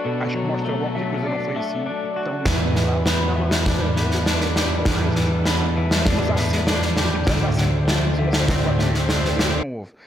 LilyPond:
<<
  \new Staff \with { instrumentName = "Clean electric guitar" } { \time 4/4 \key e \minor \tempo 4 = 100 a'4 r8 e''8 d''8 e''8 d''8 d''8 | b'4 r8 e''8 d''8 e''8 d''8 d''8 | b'4 r8 e''8 d''8 e''8 d''8 d''8 | a'4 r8 e''8 d''8 e''8 d''8 d''8 | }
  \new Staff \with { instrumentName = "String section" } { \time 4/4 \key e \minor << { a'1 | b'1 | a'1 | c''1 | } \\ { <a d' fis'>1 | <g d' e'>1~ | <g d' e'>1 | <a d' g'>1 | } >> }
  \new Staff \with { instrumentName = "Clean electric guitar" } { \time 4/4 \key e \minor <b, a d' fis'>8 fis8 a8 fis8 d'8 a8 d'8 fis'8 | e8 e8 b8 e8 d'8 b8 d'8 g'8 | e8 e8 b8 e8 d'8 b8 d'8 g'8 | d8 d8 a8 d8 c'8 a8 c'8 g'8 | }
  \new Staff \with { instrumentName = "Picked electric bass" } { \clef bass \time 4/4 \key e \minor r1 | e,1 | e,1 | d,1 | }
  \new DrumStaff \with { instrumentName = "Drums" } \drummode { \time 4/4 r4 r4 r4 r4 | <bd sn>8 sn8 sn8. sn16 <bd sn>8 sn16 sn16 sn16 sn16 sn8 | <bd sn>8 sn8 sn8. sn16 <bd sn>8 sn16 sn16 sn16 sn16 sn8 | <bd sn>8 sn8 sn8. sn16 <bd sn>8 sn16 sn16 sn16 sn16 sn8 | }
>>